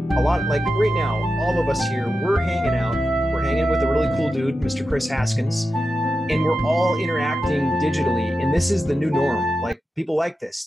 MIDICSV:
0, 0, Header, 1, 4, 480
1, 0, Start_track
1, 0, Tempo, 564440
1, 568, Time_signature, 4, 2, 24, 8
1, 8272, End_track
2, 0, Start_track
2, 0, Title_t, "Accordion"
2, 0, Program_c, 0, 21
2, 87, Note_on_c, 0, 79, 89
2, 560, Note_on_c, 0, 84, 106
2, 582, Note_off_c, 0, 79, 0
2, 1045, Note_on_c, 0, 81, 97
2, 1058, Note_off_c, 0, 84, 0
2, 1529, Note_on_c, 0, 79, 80
2, 1540, Note_off_c, 0, 81, 0
2, 2015, Note_on_c, 0, 77, 86
2, 2022, Note_off_c, 0, 79, 0
2, 2257, Note_off_c, 0, 77, 0
2, 2262, Note_on_c, 0, 76, 84
2, 3659, Note_off_c, 0, 76, 0
2, 4883, Note_on_c, 0, 81, 89
2, 5358, Note_on_c, 0, 84, 86
2, 5378, Note_off_c, 0, 81, 0
2, 6315, Note_on_c, 0, 81, 87
2, 6351, Note_off_c, 0, 84, 0
2, 7246, Note_off_c, 0, 81, 0
2, 7765, Note_on_c, 0, 81, 104
2, 8212, Note_off_c, 0, 81, 0
2, 8242, Note_on_c, 0, 79, 93
2, 8272, Note_off_c, 0, 79, 0
2, 8272, End_track
3, 0, Start_track
3, 0, Title_t, "Nylon-string guitar"
3, 0, Program_c, 1, 24
3, 0, Note_on_c, 1, 40, 62
3, 0, Note_on_c, 1, 47, 63
3, 0, Note_on_c, 1, 52, 55
3, 0, Note_on_c, 1, 55, 56
3, 0, Note_on_c, 1, 67, 61
3, 89, Note_on_c, 1, 62, 55
3, 329, Note_off_c, 1, 55, 0
3, 333, Note_on_c, 1, 55, 58
3, 539, Note_off_c, 1, 62, 0
3, 541, Note_off_c, 1, 47, 0
3, 559, Note_on_c, 1, 45, 71
3, 561, Note_off_c, 1, 67, 0
3, 564, Note_on_c, 1, 67, 61
3, 569, Note_off_c, 1, 40, 0
3, 791, Note_off_c, 1, 52, 0
3, 794, Note_on_c, 1, 52, 61
3, 1040, Note_off_c, 1, 55, 0
3, 1044, Note_on_c, 1, 55, 55
3, 1276, Note_on_c, 1, 60, 57
3, 1519, Note_on_c, 1, 40, 63
3, 1522, Note_off_c, 1, 45, 0
3, 1749, Note_off_c, 1, 55, 0
3, 1759, Note_on_c, 1, 55, 57
3, 1989, Note_on_c, 1, 45, 60
3, 2232, Note_off_c, 1, 45, 0
3, 2235, Note_on_c, 1, 47, 62
3, 2455, Note_off_c, 1, 67, 0
3, 2477, Note_off_c, 1, 47, 0
3, 2480, Note_on_c, 1, 48, 64
3, 2482, Note_off_c, 1, 40, 0
3, 2490, Note_on_c, 1, 64, 60
3, 2723, Note_off_c, 1, 48, 0
3, 2725, Note_off_c, 1, 52, 0
3, 2729, Note_on_c, 1, 52, 57
3, 2962, Note_off_c, 1, 55, 0
3, 2981, Note_on_c, 1, 59, 54
3, 3007, Note_off_c, 1, 60, 0
3, 3227, Note_on_c, 1, 60, 57
3, 3457, Note_on_c, 1, 43, 61
3, 3687, Note_off_c, 1, 59, 0
3, 3697, Note_on_c, 1, 59, 55
3, 3932, Note_off_c, 1, 60, 0
3, 3942, Note_on_c, 1, 60, 55
3, 4166, Note_off_c, 1, 59, 0
3, 4176, Note_on_c, 1, 59, 55
3, 4377, Note_off_c, 1, 52, 0
3, 4381, Note_off_c, 1, 59, 0
3, 4382, Note_off_c, 1, 43, 0
3, 4385, Note_off_c, 1, 60, 0
3, 4412, Note_on_c, 1, 45, 64
3, 4646, Note_on_c, 1, 52, 56
3, 4892, Note_on_c, 1, 59, 54
3, 5137, Note_on_c, 1, 60, 53
3, 5368, Note_off_c, 1, 45, 0
3, 5369, Note_on_c, 1, 40, 56
3, 5608, Note_off_c, 1, 59, 0
3, 5618, Note_on_c, 1, 59, 56
3, 5847, Note_off_c, 1, 64, 0
3, 5857, Note_on_c, 1, 64, 62
3, 6083, Note_off_c, 1, 59, 0
3, 6093, Note_on_c, 1, 59, 54
3, 6297, Note_off_c, 1, 52, 0
3, 6300, Note_off_c, 1, 59, 0
3, 6312, Note_off_c, 1, 40, 0
3, 6315, Note_on_c, 1, 41, 67
3, 6322, Note_on_c, 1, 53, 57
3, 6326, Note_on_c, 1, 57, 55
3, 6331, Note_off_c, 1, 64, 0
3, 6333, Note_off_c, 1, 60, 0
3, 6336, Note_on_c, 1, 60, 55
3, 6342, Note_on_c, 1, 65, 64
3, 6551, Note_off_c, 1, 53, 0
3, 6561, Note_on_c, 1, 53, 60
3, 6804, Note_off_c, 1, 57, 0
3, 6807, Note_on_c, 1, 57, 62
3, 7043, Note_off_c, 1, 60, 0
3, 7046, Note_on_c, 1, 60, 57
3, 7282, Note_on_c, 1, 48, 60
3, 7527, Note_off_c, 1, 57, 0
3, 7531, Note_on_c, 1, 57, 55
3, 7764, Note_off_c, 1, 65, 0
3, 7774, Note_on_c, 1, 65, 61
3, 8006, Note_off_c, 1, 57, 0
3, 8009, Note_on_c, 1, 57, 55
3, 8212, Note_off_c, 1, 41, 0
3, 8215, Note_off_c, 1, 48, 0
3, 8215, Note_off_c, 1, 53, 0
3, 8221, Note_off_c, 1, 65, 0
3, 8241, Note_on_c, 1, 40, 69
3, 8272, Note_off_c, 1, 40, 0
3, 8272, Note_off_c, 1, 57, 0
3, 8272, Note_off_c, 1, 60, 0
3, 8272, End_track
4, 0, Start_track
4, 0, Title_t, "Upright bass"
4, 0, Program_c, 2, 32
4, 88, Note_on_c, 2, 35, 89
4, 316, Note_off_c, 2, 35, 0
4, 331, Note_on_c, 2, 34, 74
4, 557, Note_off_c, 2, 34, 0
4, 572, Note_on_c, 2, 33, 91
4, 1495, Note_off_c, 2, 33, 0
4, 1521, Note_on_c, 2, 45, 84
4, 1979, Note_off_c, 2, 45, 0
4, 2003, Note_on_c, 2, 40, 80
4, 2232, Note_off_c, 2, 40, 0
4, 2250, Note_on_c, 2, 35, 79
4, 2476, Note_off_c, 2, 35, 0
4, 2487, Note_on_c, 2, 36, 92
4, 3411, Note_off_c, 2, 36, 0
4, 3448, Note_on_c, 2, 48, 83
4, 3902, Note_off_c, 2, 48, 0
4, 3928, Note_on_c, 2, 43, 78
4, 4154, Note_off_c, 2, 43, 0
4, 4166, Note_on_c, 2, 48, 75
4, 4393, Note_off_c, 2, 48, 0
4, 4400, Note_on_c, 2, 45, 84
4, 5328, Note_off_c, 2, 45, 0
4, 5367, Note_on_c, 2, 45, 79
4, 5594, Note_off_c, 2, 45, 0
4, 5601, Note_on_c, 2, 45, 77
4, 6289, Note_off_c, 2, 45, 0
4, 6320, Note_on_c, 2, 41, 79
4, 7249, Note_off_c, 2, 41, 0
4, 7285, Note_on_c, 2, 41, 84
4, 7513, Note_off_c, 2, 41, 0
4, 7528, Note_on_c, 2, 41, 73
4, 8213, Note_off_c, 2, 41, 0
4, 8272, End_track
0, 0, End_of_file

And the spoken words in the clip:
A lot like right now, all of us here, we're hanging out. We're hanging with a really cool dude, Mr. Chris Haskins, and we're all interacting digitally. And this is the new norm. Like people like this.